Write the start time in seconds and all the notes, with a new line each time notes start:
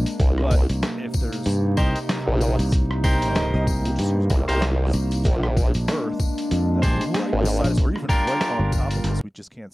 Already playing: G#3 A#3 D4
0.06 closed hi-hat, tambourine
0.19 C2 C3 A#3 D#4, kick, closed hi-hat, tambourine
0.38 cross-stick
0.51 kick, closed hi-hat, tambourine
0.69 C2, closed hi-hat, tambourine
0.82 snare, closed hi-hat, tambourine
1.14 kick, tambourine
1.33 closed hi-hat, tambourine
1.46 G2, closed hi-hat, tambourine
1.77 C2 D#4 G4 A#4 C5 D#5, kick, tambourine
1.96 closed hi-hat, tambourine
2.09 snare, closed hi-hat, tambourine
2.27 A#1
2.41 closed hi-hat, tambourine
2.59 C2, closed hi-hat, tambourine
2.72 kick, closed hi-hat, tambourine
2.91 cross-stick
3.04 D#4 G4 A#4 C5, kick, closed hi-hat, tambourine
3.22 closed hi-hat, tambourine
3.35 D#5, snare, closed hi-hat, tambourine
3.54 C2 D#5
3.67 kick, tambourine
3.85 closed hi-hat, tambourine
3.98 G2, closed hi-hat, tambourine
4.30 C2, kick, cross-stick, closed hi-hat, tambourine
4.48 C2 D#4 G4 A#4 C5, closed hi-hat, tambourine
4.62 snare, closed hi-hat, tambourine
4.93 C2, closed hi-hat, tambourine
5.11 closed hi-hat, tambourine
5.25 A#1 G#3 D4, kick, closed hi-hat, tambourine
5.43 cross-stick
5.57 kick, closed hi-hat, tambourine
5.74 A#1, closed hi-hat, tambourine
5.88 snare, closed hi-hat, tambourine
6.20 kick, tambourine
6.38 closed hi-hat, tambourine
6.51 F2, closed hi-hat, tambourine
6.82 A#1 D4 G4 G#4 C5, kick, closed hi-hat, tambourine
7.01 closed hi-hat, tambourine
7.14 snare, closed hi-hat, tambourine
7.33 G#1
7.45 closed hi-hat, tambourine
7.64 A#1, closed hi-hat, tambourine
7.78 G3 F4 A#4, kick, closed hi-hat, tambourine
7.96 cross-stick
8.09 D4 F4 G4 A#4, kick, closed hi-hat, tambourine
8.27 closed hi-hat, tambourine
8.41 snare, closed hi-hat, tambourine
8.59 G1
8.72 kick, tambourine
8.91 closed hi-hat, tambourine
9.04 G1, closed hi-hat, tambourine